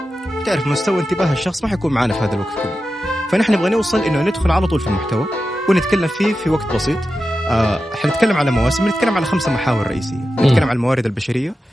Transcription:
Already playing: C4
0.11 B4
0.25 E2 A4
0.72 C4 E4 A4 B4
1.18 C4 E4 A4 B4
1.59 E4
1.65 A1 D4
2.11 A3 C4 E4 A4 C5
2.35 G#4
2.55 A3 C4 E4 A4 C5
2.81 B4
3.03 E2 C5
3.27 B4
3.49 A3 C4 E4 A4 C5
3.73 F4
3.95 A3 C4 E4 A4 C5
4.40 D2 F#4
4.86 B3 D4 F#4 G#4 A4 B4
5.11 A4
5.32 B3 D4 F#4 A4 B4
5.54 C5
5.77 A1 D5
6.03 B4
6.24 B3 D4 F#4 A4 B4
6.47 G#1 G#4
6.68 F#1 B3 D4 F#4 A4 B4
6.93 E1
7.09 F5
7.15 E2 G#4 E5
7.61 B3 E4 G#4 B4 D5 E5
7.76 D5
7.89 D5
8.04 E5
8.09 B3 E4 G#4 B4 E5
8.30 F5
8.54 B1 E5
9.01 B3 E4 G#4 B4 D5 E5
9.23 C5
9.44 B3 D4 E4 G#4 B4 E5
9.67 E5
9.90 A1 C4
10.38 C4 E4 A4 B4 C5
10.62 B4

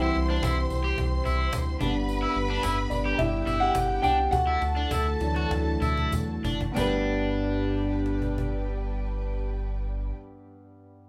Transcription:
Already playing: C2 C3 E3 G3 C4 D4 E4 F#4 G4 C5 D5 E5 F#5 G5 C6
0.02 E4
0.16 C2
0.30 D4
0.43 C2 E4, cajon bass, cajon slap, tambourine
0.70 C2, cajon bass, tambourine
0.84 G4
0.98 C2, cajon bass, tambourine
1.25 C2 E4, cajon bass, tambourine
1.53 D2, cajon bass, cajon slap, tambourine
1.81 G1 D3 G3 B3 D4 B4 B5, cajon bass, tambourine
2.09 tambourine
2.22 E4
2.36 G1
2.50 D4
2.63 G1 E4, cajon bass, cajon slap, tambourine
2.90 G1 D4 D5, cajon bass, tambourine
3.05 G4, cajon slap
3.18 G1 E4 G4 E5 G5, cajon bass, tambourine
3.47 G1 E4, cajon bass, tambourine
3.60 G4 F#5
3.75 G1, cajon bass, cajon slap, tambourine
4.02 C2 D4 G4 G5, cajon bass, tambourine
4.31 D2 D3 A3 E4 F#4 A4 F#5 A5, cajon bass, cajon slap, tambourine
4.47 E4
4.61 D2, cajon slap, tambourine
4.76 D4, cajon slap
4.91 D2 E4, cajon bass, cajon slap, tambourine
5.20 D2 E3 F#3 D4, cajon slap, tambourine
5.36 F#4, cajon slap
5.51 D2, cajon bass, cajon slap, tambourine
5.67 cajon slap
5.81 D2 E4, cajon bass, tambourine
5.97 cajon bass
6.12 E2, cajon bass, tambourine
6.44 F#1 D4, cajon bass, tambourine
6.61 cajon bass
6.72 B3 D4 B4 G5
6.76 G1 G2 G3 D4 G4 B4 D5, cajon bass, tambourine
8.06 cajon slap
8.22 cajon bass
8.38 cajon bass

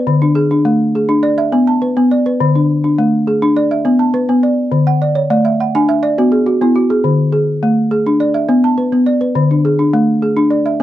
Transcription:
Already playing: B4 D5
0.07 D3
0.22 D4
0.35 G#4
0.51 D4
0.65 A3
0.95 G#4
1.09 D4
1.23 D5
1.38 E5
1.52 B3
1.67 A5
1.82 B4
1.97 B3
2.11 D5
2.26 B4
2.40 D3
2.55 D4
2.84 D4
2.99 A3
3.27 G#4
3.42 D4
3.57 D5
3.71 E5
3.85 B3
3.99 A5
4.14 B4
4.29 B3
4.43 D5
4.72 D3
4.87 F#5
5.02 D5
5.15 C#5
5.30 A3 D5
5.45 E5
5.60 F#5
5.75 D4 G#5
5.89 E5
6.03 D5
6.18 B3 F#4
6.32 G#4
6.46 F#4
6.61 B3 E4
6.75 F#4
6.90 G#4
7.04 D3
7.32 G#4
7.63 A3
7.91 G#4
8.07 D4
8.20 D5
8.34 E5
8.49 B3
8.64 A5
8.78 B4
8.92 B3
9.06 D5
9.21 B4
9.35 D3
9.51 D4
9.65 G#4
9.79 D4
9.94 A3
10.22 G#4
10.37 D4
10.51 D5
10.66 E5

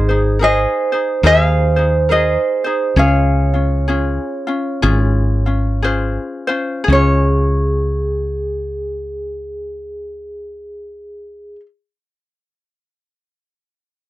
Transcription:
Already playing: G#1 D#4 G#4 C5
0.09 D#4 G#4 C5
0.39 D#4 G#4 A#4 C5
0.44 C5 D#5
0.92 D#4 G#4 C5
1.23 D#2 D#4 G#4 A#4 C5 F5
1.76 D#4 G#4 C5
2.09 D#4 G#4 A#4 C5 D#5
2.64 D#4 G#4 C5
2.96 C#2 C#4 F4 G#4 C#5 F5
3.54 C#4 F4
3.88 C#4 F4 G#4
4.47 C#4 F4
4.82 G#1 C#4 F4 G#4
5.46 C#4 F4
5.82 C#4 F4 G#4 C5
6.47 C#4 F4 C5
6.84 G#4
6.88 C#2 C#4 G#4
6.92 F4 C#5

